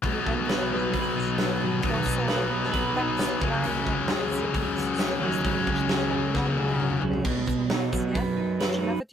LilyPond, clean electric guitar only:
\new Staff \with { instrumentName = "Clean electric guitar" } { \time 4/4 \key b \major \tempo 4 = 133 b,4 b'8 b8 b'8 dis'8 b8 fis8 | b,4 b'8 b8 b'8 dis'8 b8 cis8 | cis4 gis'8 cis'8 gis'8 fis'8 cis'8 fis8 | cis4 gis'8 cis'8 gis'8 fis'8 cis'8 fis8 |
b,4 dis'8 fis8 b8 dis'8 b'8 dis'8 | }